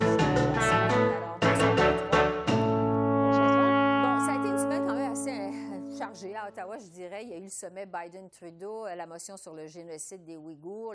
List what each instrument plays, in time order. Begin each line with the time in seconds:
Already playing: fingered electric bass A1, grand piano A3 A4 C#5
0.01 trombone section E3, cowbell, high conga, low timbale, low agogo, maracas
0.19 fingered electric bass B1, trombone section A2 D3 F#3, grand piano D3 D4 D5, high conga, low conga, low agogo, claves, maracas
0.36 cowbell, high conga, low conga, maracas
0.54 trombone section D3 F#3 A3, grand piano F#3 F#4 A4, high conga, low agogo, maracas
0.71 fingered electric bass A1, cowbell, high conga, low timbale, low agogo, claves, maracas
0.89 trombone section E3 B3, grand piano A3 A4 C#5, cowbell, high conga, low agogo, maracas
1.41 fingered electric bass A1, trombone section C#3 E3 A3, grand piano C#4 E4 A4, cowbell, high conga, high timbale, claves, maracas
1.59 fingered electric bass A1, trombone section C#3 E3 A3, grand piano C#4 E4 A4, cowbell, high conga, high timbale, claves, maracas
1.77 fingered electric bass D2, trombone section D3 F#3 A3, grand piano D4 F#4 A4, cowbell, high conga, high timbale, claves, maracas
2.12 fingered electric bass D2, trombone section D3 F#3 A3, grand piano D4 F#4 A4, cowbell, high conga, high timbale, claves, maracas
2.47 fingered electric bass A1, grand piano A3 E4 A4 C#5 E5 A5, trombone section C#4, low bongo, low conga, low timbale, claves, maracas